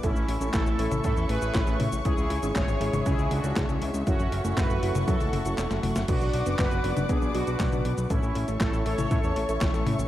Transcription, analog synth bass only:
\new Staff \with { instrumentName = "Analog synth bass" } { \clef bass \time 4/4 \key a \major \tempo 4 = 119 a,,16 a,,16 a,,16 a,,16 a,,16 a,,16 a,,16 a,,16 a,16 e,16 a,,16 a,,16 a,,16 a,,16 a,16 a,,16 | cis,16 cis,16 cis,16 gis,,16 gis,,16 gis,,16 gis,,16 gis,,16 cis,16 cis,16 cis,16 cis,16 cis,16 cis,16 cis,16 cis,16 | fis,,16 fis,,16 fis,,16 fis,,16 fis,,16 fis,,16 fis,,16 fis,,16 fis,16 cis,16 fis,,16 fis,,16 e,,16 fis,,16 fis,,16 fis,,16 | b,,16 b,,16 b,,16 fis,,16 fis,,16 fis,,16 fis,,16 fis,,16 b,,16 b,,16 b,,16 b,,16 b,,16 b,,16 b,,16 b,,16 |
a,,16 a,,16 a,,16 a,,16 a,,16 a,,16 a,,16 a,,16 a,16 e,16 a,,16 a,,16 a,,16 a,,16 a,16 a,,16 | }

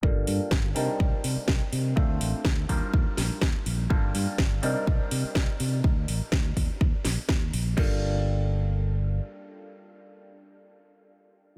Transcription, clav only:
\new Staff \with { instrumentName = "Clav" } { \time 4/4 \key g \minor \tempo 4 = 124 <g bes d' f' a'>4. <g c' d' ees' bes'>2~ <g c' d' ees' bes'>8 | <a c' d' f' a'>4. <g d' ees' f' bes'>2~ <g d' ees' f' bes'>8 | <g bes d' f' a'>4. <g c' d' ees' bes'>2~ <g c' d' ees' bes'>8 | r1 |
<g bes d' f' a'>1~ | <g bes d' f' a'>1 | }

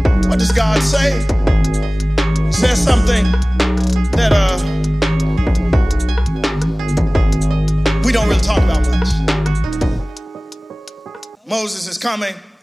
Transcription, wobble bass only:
\new Staff \with { instrumentName = "Wobble bass" } { \clef bass \time 4/4 \key gis \minor \tempo 4 = 169 b,,4. gis,,2~ gis,,8 | gis,,2. ais,,4 | b,,4. b,,2 gis,,8 | gis,,2. ais,,4 |
b,,4. gis,,2~ gis,,8 | gis,,2. ais,,4 | b,,4. gis,,4. dis,,4 | r1 | }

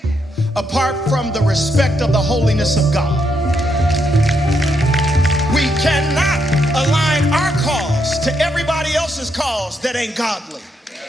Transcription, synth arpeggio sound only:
\new Staff \with { instrumentName = "Synth arpeggio sound" } { \clef bass \time 4/4 \key d \minor \tempo 4 = 88 d,8 a,8 f,8 d8 a,8 g,8 c8 a,8 | d8 c8 f,8 f,8 a,8 g,8 c8 f,8 | d,8 a,8 f,8 d8 a,8 g,8 c8 a,8 | d8 c8 f,8 f,8 a,8 g,8 c8 f,8 | }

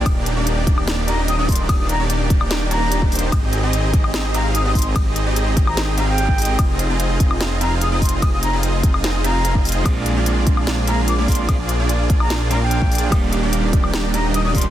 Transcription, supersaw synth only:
\new Staff \with { instrumentName = "Supersaw synth" } { \time 4/4 \key ees \major \tempo 4 = 147 <bes d' ees' g' d''>8. <bes d' ees' g' d''>8. <bes d' ees' g' d''>8 <bes d' ees' g' d''>8 <bes d' ees' g' ees''>8. <bes d' ees' g' d''>8. | <bes d' ees' g' d''>8. <bes d' ees' g' d''>8. <bes d' ees' g' d''>8 <bes d' ees' g' d''>8 <bes d' ees' g' d''>8. <bes d' ees' g' c''>8. | <c' ees' g' aes' ees''>8. <c' ees' g' aes' ees''>8. <c' ees' g' aes' ees''>8 <c' ees' g' aes' ees''>8 <c' ees' g' aes' f''>8. <c' ees' g' aes' ees''>8. | <c' ees' g' aes' ees''>8. <c' ees' g' aes' ees''>8. <c' ees' g' aes' ees''>8 <c' ees' g' aes' ees''>8 <c' ees' g' aes' f''>8. <c' ees' g' aes' ees''>8. |
<c' ees' f' aes' ees''>8. <c' ees' f' aes' ees''>8. <c' ees' f' aes' ees''>8 <c' ees' f' aes' ees''>8 <c' ees' f' aes' f''>8. <c' ees' f' aes' ees''>8. | <c' ees' f' aes' ees''>8. <c' ees' f' aes' ees''>8. <c' ees' f' aes' ees''>8 <c' ees' f' aes' ees''>8 <c' ees' f' aes' f''>8. <c' ees' f' aes' ees''>8. | <bes d' f' aes' d''>8. <bes d' f' aes' d''>8. <bes d' f' aes' d''>8 <bes d' f' aes' d''>8 <bes d' f' aes' f''>8. <bes d' f' aes' d''>8. | <bes d' f' aes' d''>8. <bes d' f' aes' d''>8. <bes d' f' aes' d''>8 <bes d' f' aes' d''>8 <bes d' f' aes' f''>8. <bes d' f' aes' d''>8. |
<bes d' ees' g' d''>8. <bes d' ees' g' d''>8. <bes d' ees' g' d''>8 <bes d' ees' g' d''>8 <bes d' ees' g' ees''>8. <bes d' ees' g' d''>8. | }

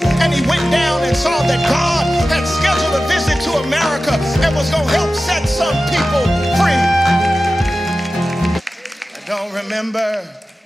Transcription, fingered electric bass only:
\new Staff \with { instrumentName = "Fingered electric bass" } { \clef bass \time 4/4 \key des \lydian \tempo 4 = 111 des,8. des,4. r16 c,8 des,8 des,8 | ees,8. ees,2~ ees,8. des,8 | ees,8. ees,4. r16 des,8 ees,8 f,8 | f,8. f,2~ f,8. ees,8 | }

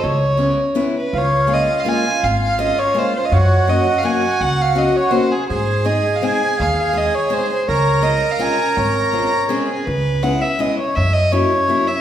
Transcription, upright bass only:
\new Staff \with { instrumentName = "Upright bass" } { \clef bass \time 3/4 \key cis \minor \tempo 4 = 165 cis,2 r4 | \key des \major des,2 r4 | aes,,2 r4 | ges,2 r4 |
des,2 r4 | aes,2 r4 | ees,2 r4 | des,2 r4 |
aes,,2 r4 | \key cis \minor cis,2 r4 | fis,2 r4 | }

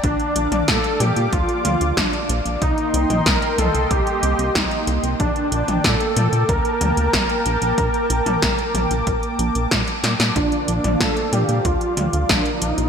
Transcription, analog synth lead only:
\new Staff \with { instrumentName = "Analog synth lead" } { \time 4/4 \key g \minor \tempo 4 = 93 d'4 a'8 g'8 f'4 d'8 r8 | ees'4 bes'8 a'8 g'4 ees'8 r8 | d'4 a'4 bes'2~ | bes'2. r4 |
d'4 a'8 g'8 f'4 d'8 ees'8 | }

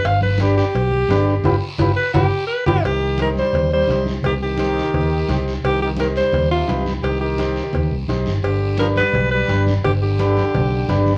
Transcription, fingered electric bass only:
\new Staff \with { instrumentName = "Fingered electric bass" } { \clef bass \time 4/4 \key c \minor \tempo 4 = 172 g,,2 b,,4 g,,4 | g,,8 r8 g,,8 r8 g,,8 r4 g,,8 | c,2 ees,4 c,4 | c,2 ees,4 c,4 |
c,2 ees,4 c,4 | c,2 ees,8 c,8 b,,8 g,,8 | g,,2 b,,4 g,,4 | g,,2 b,,4 g,,4 | }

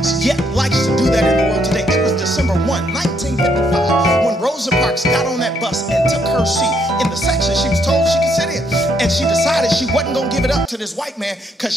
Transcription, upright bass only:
\new Staff \with { instrumentName = "Upright bass" } { \clef bass \time 4/4 \key e \minor \tempo 4 = 180 c,4. g,4. b,,4~ | b,,4. fis,4. e,4~ | e,4. cis,4. fis,4 | fis,,8 r4. b,,8 r8 b,,8 r8 |
r4. b,,4. e,4~ | e,4. b,,4. e,4~ | e,4. b,,4. e,4~ | e,4. e,4. a,,4 | }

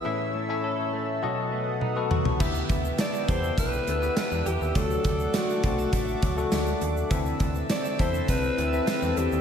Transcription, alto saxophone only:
\new Staff \with { instrumentName = "Alto saxophone" } { \time 4/4 \key b \minor \tempo 4 = 102 r1 | \key e \minor r4 d''8 c''8 b'4 b'8 g'8 | a'4 fis'8 fis'2 r8 | r4 d''8 c''8 b'4 b'8 g'8 | }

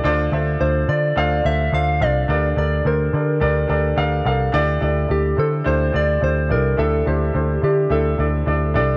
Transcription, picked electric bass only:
\new Staff \with { instrumentName = "Picked electric bass" } { \clef bass \time 4/4 \key a \phrygian \tempo 4 = 107 d,8 d,8 d,8 d8 d,8 d,8 d,8 c,8 | d,8 d,8 d,8 d8 d,8 d,8 d,8 c,8 | d,8 d,8 d,8 d8 d,8 d,8 d,8 c,8 | d,8 d,8 d,8 d8 d,8 d,8 d,8 c,8 | }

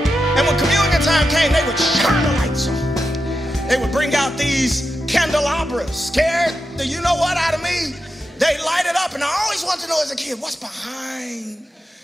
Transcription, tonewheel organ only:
<<
  \new Staff \with { instrumentName = "Tonewheel organ" } { \time 4/4 \key g \mixolydian \tempo 4 = 103 << { d'''1 | \key c \major g'1~ | g'1~ | g'1~ |
g'1 | } \\ { a''1 | e'1~ | e'1 | f'1 |
e''1 | } >> }
  \new Staff \with { instrumentName = "Tonewheel organ" } { \time 4/4 \key g \mixolydian <b' f''>1 | \key c \major <c g b>1~ | <c g b>1 | <d a bes>1~ |
<d a bes>1 | }
>>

